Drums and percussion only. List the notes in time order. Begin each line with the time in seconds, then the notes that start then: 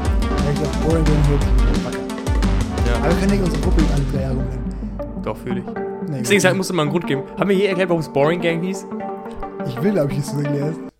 0.05 kick, closed hi-hat, ride
0.22 kick, closed hi-hat, ride
0.39 snare, closed hi-hat, ride
0.56 cross-stick, snare, closed hi-hat, open hi-hat
0.65 snare, open hi-hat
0.73 snare, closed hi-hat, open hi-hat
0.82 open hi-hat
0.90 kick, closed hi-hat, ride
1.07 snare, closed hi-hat, ride
1.16 kick
1.24 closed hi-hat, ride
1.41 kick, closed hi-hat, ride
1.58 closed hi-hat, ride
1.67 snare
1.75 snare, closed hi-hat, open hi-hat
1.93 closed hi-hat, ride
2.10 closed hi-hat, ride
2.18 cross-stick, snare
2.27 kick, closed hi-hat, ride
2.35 cross-stick, ride
2.44 snare, closed hi-hat, ride
2.61 cross-stick, snare, closed hi-hat, open hi-hat
2.78 kick, snare, closed hi-hat, open hi-hat
2.86 snare, open hi-hat
2.95 kick, closed hi-hat
3.03 ride
3.12 snare, closed hi-hat, open hi-hat
3.29 cross-stick, snare, closed hi-hat, ride
3.46 closed hi-hat, ride
3.54 cross-stick, snare, ride
3.63 kick, closed hi-hat
3.72 ride
3.80 snare, closed hi-hat, open hi-hat
3.89 snare, open hi-hat
3.97 closed hi-hat, ride
4.06 snare